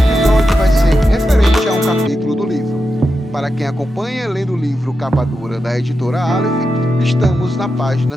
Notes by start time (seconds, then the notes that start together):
Already playing: B1 B2 E3 A3 D4 F#4 E5
0.00 A4
0.15 shaker
0.24 F#1 E4, shaker
0.40 low conga, shaker
0.50 D5, kick, clap, shaker
0.67 shaker
0.76 D4, shaker
0.92 A4, low conga, shaker
1.02 F#1 A3, kick, shaker
1.20 shaker
1.29 B1 D5, shaker
1.42 E3 A3 D4 E4 A4, clap, shaker
1.56 A4, clap, shaker
1.71 A5, shaker
1.82 A3, shaker
1.98 shaker
2.06 F#3 B3 D4 A4
2.35 shaker
2.51 shaker
2.62 shaker
2.88 shaker
3.02 low conga, shaker
3.14 shaker
3.30 shaker
3.40 shaker
3.56 shaker
3.66 shaker
3.92 shaker
4.08 shaker
4.19 shaker
4.35 shaker
4.45 shaker
4.61 shaker
4.72 shaker
4.88 shaker
4.99 shaker
5.13 low conga, shaker
5.25 shaker
5.41 shaker
5.51 shaker
5.67 shaker
5.77 shaker
5.93 shaker
6.04 shaker
6.19 shaker
6.27 B2 E3 A3 D4 A4, shaker
6.56 shaker
6.72 shaker
6.83 shaker
7.09 shaker
7.24 low conga, shaker
7.35 shaker
7.50 shaker
7.61 shaker
7.77 shaker
7.87 shaker